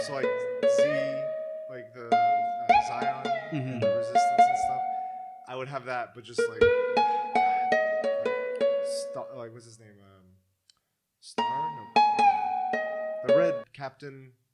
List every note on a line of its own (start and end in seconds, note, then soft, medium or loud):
0.23 0.62 B4 medium
0.63 0.78 C#5 medium
0.78 1.85 D#5 medium
2.12 2.69 F5 medium
2.69 2.78 G#5 medium
3.02 3.08 F5 medium
3.25 3.81 D#5 medium
3.82 4.14 C#5 medium
4.15 4.37 F5 medium
4.38 6.32 F#5 medium
6.38 6.44 A#4 medium
6.61 6.97 B4 loud
6.97 7.34 G#5 medium
7.35 7.72 F#5 medium
7.72 8.03 D#5 loud
8.04 8.25 C#5 medium
8.25 8.58 B4 medium
8.61 9.33 C#5 medium
11.38 11.94 A#5 loud
11.96 12.17 G#5 loud
12.19 12.74 F#5 loud
12.73 13.28 D#5 medium
13.29 13.64 C#5 medium